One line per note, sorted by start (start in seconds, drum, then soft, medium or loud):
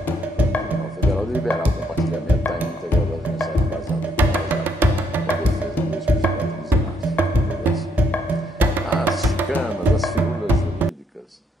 0.07 djembe slap medium
0.07 djembe tone medium
0.07 high conga medium
0.23 cowbell medium
0.23 high conga soft
0.39 bombo low loud
0.39 cowbell medium
0.39 djembe bass medium
0.39 low conga medium
0.55 bombo rim medium
0.55 djembe slap soft
0.55 djembe tone medium
0.55 high conga soft
0.71 cowbell medium
0.71 high conga medium
1.02 bombo low loud
1.02 cowbell soft
1.02 djembe slap medium
1.02 djembe tone medium
1.02 low conga medium
1.02 djembe bass medium
1.19 bombo rim soft
1.35 cowbell soft
1.35 high conga medium
1.50 bombo rim medium
1.50 cowbell soft
1.50 djembe tone medium
1.65 bombo low loud
1.65 low conga medium
1.82 bombo rim soft
1.82 cowbell soft
1.97 djembe slap medium
1.97 high conga medium
1.97 djembe tone medium
2.14 cowbell soft
2.14 high conga soft
2.29 bombo low loud
2.29 cowbell medium
2.29 high conga soft
2.29 djembe bass medium
2.29 low conga medium
2.45 bombo rim medium
2.45 djembe tone medium
2.61 cowbell soft
2.61 high conga medium
2.77 bombo rim soft
2.77 djembe slap soft
2.77 high conga soft
2.92 bombo low medium
2.92 cowbell soft
2.92 djembe slap medium
2.92 djembe tone medium
2.92 djembe bass medium
2.92 low conga medium
3.25 bombo rim soft
3.25 cowbell soft
3.25 high conga medium
3.39 bombo rim medium
3.39 cowbell soft
3.39 djembe tone medium
3.55 bombo low medium
3.55 djembe bass medium
3.55 low conga medium
3.72 bombo rim soft
3.72 cowbell medium
3.72 djembe bass soft
3.87 djembe slap medium
3.87 high conga medium
4.02 cowbell medium
4.02 djembe slap medium
4.18 bombo low loud
4.18 cowbell medium
4.18 djembe slap loud
4.18 djembe bass medium
4.18 low conga medium
4.34 bombo rim medium
4.34 djembe slap soft
4.34 djembe slap medium
4.34 djembe tone medium
4.34 high conga soft
4.51 cowbell medium
4.51 djembe slap medium
4.51 high conga medium
4.66 djembe slap medium
4.82 bombo low loud
4.82 cowbell medium
4.82 djembe slap loud
4.82 djembe slap medium
4.82 djembe tone medium
4.82 djembe bass medium
4.82 low conga medium
4.98 bombo rim soft
4.98 djembe slap medium
5.14 cowbell medium
5.14 djembe slap medium
5.14 high conga medium
5.29 bombo rim medium
5.29 cowbell medium
5.29 djembe slap medium
5.29 djembe tone medium
5.45 bombo low loud
5.45 low conga medium
5.45 djembe bass medium
5.62 bombo rim soft
5.62 cowbell medium
5.77 djembe slap medium
5.77 high conga medium
5.77 djembe tone medium
5.93 cowbell medium
5.93 high conga soft
6.08 bombo low loud
6.08 cowbell medium
6.08 djembe bass medium
6.08 low conga medium
6.24 bombo rim medium
6.24 djembe slap soft
6.24 djembe tone loud
6.25 djembe tone soft
6.25 high conga soft
6.40 cowbell medium
6.40 high conga medium
6.72 bombo low loud
6.72 djembe slap medium
6.72 djembe tone loud
6.72 djembe tone medium
6.72 djembe bass medium
6.72 low conga medium
6.88 bombo rim soft
7.03 cowbell medium
7.03 high conga medium
7.18 bombo rim medium
7.18 cowbell medium
7.18 djembe tone medium
7.18 djembe tone loud
7.34 bombo low medium
7.34 low conga medium
7.34 djembe bass medium
7.50 bombo rim soft
7.50 cowbell medium
7.66 djembe slap medium
7.66 djembe tone loud
7.66 high conga medium
7.67 djembe tone medium
7.83 high conga soft
7.98 bombo low loud
7.98 cowbell medium
7.98 djembe bass medium
7.98 low conga medium
8.14 bombo rim medium
8.14 djembe slap soft
8.14 high conga soft
8.29 cowbell medium
8.29 high conga medium
8.60 bombo low medium
8.60 cowbell soft
8.60 djembe slap loud
8.60 djembe slap medium
8.60 low conga medium
8.60 djembe bass medium
8.77 bombo rim soft
8.77 djembe slap medium
8.92 cowbell medium
8.92 djembe slap medium
8.92 high conga medium
9.07 bombo rim medium
9.07 cowbell medium
9.07 djembe slap loud
9.07 djembe tone medium
9.23 bombo low medium
9.23 djembe slap medium
9.23 low conga medium
9.23 djembe bass medium
9.39 bombo rim soft
9.39 cowbell soft
9.39 djembe slap medium
9.55 djembe slap medium
9.55 high conga medium
9.55 djembe tone medium
9.70 cowbell medium
9.70 high conga soft
9.86 bombo rim soft
9.86 bombo low medium
9.86 cowbell medium
9.86 djembe tone loud
9.86 high conga soft
9.86 low conga medium
9.86 djembe bass medium
10.02 bombo rim medium
10.02 djembe slap soft
10.02 high conga soft
10.02 djembe tone medium
10.18 bombo rim soft
10.18 cowbell medium
10.18 djembe slap soft
10.18 djembe tone loud
10.18 high conga medium
10.34 bombo rim soft
10.34 high conga soft
10.49 bombo low loud
10.49 cowbell medium
10.49 djembe slap medium
10.49 djembe tone loud
10.49 djembe tone medium
10.49 low conga medium
10.49 djembe bass medium
10.66 djembe slap soft
10.66 high conga soft
10.81 cowbell medium
10.81 djembe tone loud
10.81 high conga medium